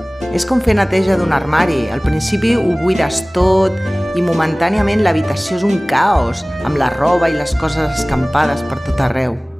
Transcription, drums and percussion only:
0.21 snare soft
0.21 closed hi-hat soft
0.67 kick medium
0.67 closed hi-hat soft
1.14 closed hi-hat soft
1.59 snare medium
1.59 closed hi-hat soft
2.04 kick medium
2.04 closed hi-hat soft
2.50 closed hi-hat soft
2.95 snare medium
2.95 closed hi-hat soft
3.41 kick medium
3.41 closed hi-hat soft
3.86 closed hi-hat soft
4.32 snare medium
4.32 closed hi-hat soft
4.77 kick medium
4.77 closed hi-hat soft
5.23 closed hi-hat soft
5.69 snare medium
5.69 closed hi-hat soft
6.14 kick medium
6.14 closed hi-hat soft
6.61 closed hi-hat soft
7.06 snare soft
7.06 closed hi-hat soft
7.50 kick medium
7.50 closed hi-hat soft
7.98 closed hi-hat soft
8.43 snare medium
8.43 closed hi-hat soft
8.88 kick medium
8.88 closed hi-hat soft

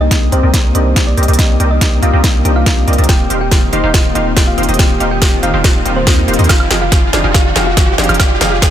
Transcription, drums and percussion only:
0.11 kick medium
0.11 snare soft
0.11 closed hi-hat medium
0.32 closed hi-hat medium
0.54 kick medium
0.54 snare soft
0.54 closed hi-hat medium
0.75 closed hi-hat medium
0.96 kick loud
0.96 snare medium
0.96 closed hi-hat medium
1.17 closed hi-hat soft
1.23 closed hi-hat medium
1.28 closed hi-hat soft
1.33 closed hi-hat medium
1.39 kick loud
1.39 snare medium
1.39 closed hi-hat medium
1.60 closed hi-hat medium
1.81 kick medium
1.81 snare soft
1.81 closed hi-hat medium
2.03 closed hi-hat medium
2.24 kick medium
2.24 snare medium
2.24 closed hi-hat medium
2.45 closed hi-hat medium
2.66 kick loud
2.66 snare medium
2.66 closed hi-hat medium
2.88 closed hi-hat soft
2.93 closed hi-hat medium
2.98 closed hi-hat soft
3.04 closed hi-hat medium
3.09 kick loud
3.09 snare medium
3.09 closed hi-hat medium
3.30 closed hi-hat medium
3.51 kick medium
3.51 snare medium
3.51 closed hi-hat medium
3.73 closed hi-hat medium
3.94 kick medium
3.94 snare medium
3.94 closed hi-hat medium
4.15 closed hi-hat medium
4.37 kick medium
4.37 snare medium
4.37 closed hi-hat medium
4.58 closed hi-hat soft
4.63 closed hi-hat medium
4.69 closed hi-hat soft
4.74 closed hi-hat medium
4.79 kick loud
4.79 snare medium
4.79 closed hi-hat medium
5.00 closed hi-hat medium
5.22 kick medium
5.22 snare medium
5.22 closed hi-hat medium
5.43 closed hi-hat medium
5.64 kick medium
5.64 snare medium
5.64 closed hi-hat medium
5.86 closed hi-hat medium
6.07 kick loud
6.07 snare medium
6.07 closed hi-hat medium
6.28 closed hi-hat soft
6.34 closed hi-hat medium
6.39 closed hi-hat soft
6.44 closed hi-hat medium
6.49 kick loud
6.49 snare medium
6.49 closed hi-hat medium
6.49 high woodblock medium
6.60 high woodblock medium
6.71 snare medium
6.71 closed hi-hat medium
6.92 kick loud
6.92 snare medium
6.92 closed hi-hat medium
7.13 snare medium
7.13 closed hi-hat medium
7.34 kick medium
7.34 snare medium
7.34 closed hi-hat medium
7.56 snare medium
7.56 closed hi-hat medium
7.77 kick loud
7.77 snare medium
7.77 closed hi-hat medium
7.98 snare medium
7.98 closed hi-hat soft
8.04 closed hi-hat medium
8.09 closed hi-hat soft
8.09 high woodblock medium
8.14 closed hi-hat medium
8.20 kick loud
8.20 snare medium
8.20 closed hi-hat medium
8.20 high woodblock medium
8.41 snare medium
8.41 closed hi-hat medium
8.62 kick medium
8.62 snare medium
8.62 closed hi-hat medium

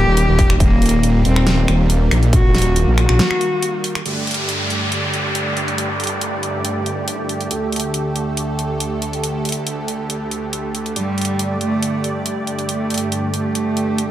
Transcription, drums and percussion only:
0.17 closed hi-hat medium
0.39 kick loud
0.39 open hi-hat medium
0.50 finger snap medium
0.50 closed hi-hat soft
0.60 kick loud
0.60 closed hi-hat medium
0.82 closed hi-hat soft
0.86 closed hi-hat medium
0.89 closed hi-hat medium
1.03 closed hi-hat medium
1.25 open hi-hat medium
1.36 finger snap medium
1.47 snare loud
1.47 closed hi-hat medium
1.68 finger snap medium
1.68 closed hi-hat medium
1.90 closed hi-hat medium
2.11 finger snap medium
2.11 open hi-hat medium
2.23 closed hi-hat soft
2.33 kick loud
2.33 closed hi-hat medium
2.55 snare medium
2.55 closed hi-hat soft
2.58 closed hi-hat medium
2.62 closed hi-hat medium
2.76 closed hi-hat medium
2.98 finger snap medium
2.98 open hi-hat medium
3.09 finger snap medium
3.19 snare loud
3.19 closed hi-hat medium
3.31 finger snap medium
3.41 closed hi-hat medium
3.62 closed hi-hat medium
3.84 open hi-hat loud
3.95 finger snap medium
3.95 closed hi-hat soft
4.06 closed hi-hat medium
4.27 closed hi-hat soft
4.31 closed hi-hat medium
4.34 closed hi-hat medium
4.49 closed hi-hat medium
4.70 closed hi-hat medium
4.92 closed hi-hat medium
5.14 closed hi-hat soft
5.35 closed hi-hat medium
5.57 closed hi-hat soft
5.68 closed hi-hat soft
5.78 closed hi-hat medium
6.00 closed hi-hat soft
6.04 closed hi-hat medium
6.07 closed hi-hat medium
6.21 closed hi-hat medium
6.43 closed hi-hat soft
6.65 closed hi-hat medium
6.86 closed hi-hat soft
7.08 closed hi-hat medium
7.29 closed hi-hat medium
7.41 closed hi-hat soft
7.51 closed hi-hat medium
7.72 closed hi-hat soft
7.76 closed hi-hat medium
7.80 closed hi-hat medium
7.94 closed hi-hat medium
8.16 closed hi-hat soft
8.37 closed hi-hat medium
8.59 closed hi-hat soft
8.80 closed hi-hat medium
9.02 closed hi-hat soft
9.13 closed hi-hat soft
9.24 closed hi-hat medium
9.45 closed hi-hat soft
9.49 closed hi-hat medium
9.52 closed hi-hat medium
9.67 closed hi-hat medium
9.88 closed hi-hat soft
10.10 closed hi-hat medium
10.31 closed hi-hat soft
10.53 closed hi-hat medium
10.75 closed hi-hat soft
10.86 closed hi-hat soft
10.96 closed hi-hat medium
11.18 closed hi-hat soft
11.21 closed hi-hat medium
11.25 closed hi-hat medium
11.39 closed hi-hat medium
11.61 closed hi-hat soft
11.83 closed hi-hat medium
12.04 closed hi-hat soft
12.26 closed hi-hat medium
12.47 closed hi-hat soft
12.59 closed hi-hat soft
12.69 closed hi-hat medium
12.90 closed hi-hat soft
12.94 closed hi-hat medium
12.98 closed hi-hat medium
13.12 closed hi-hat medium
13.34 closed hi-hat soft
13.55 closed hi-hat medium
13.77 closed hi-hat soft
13.98 closed hi-hat medium

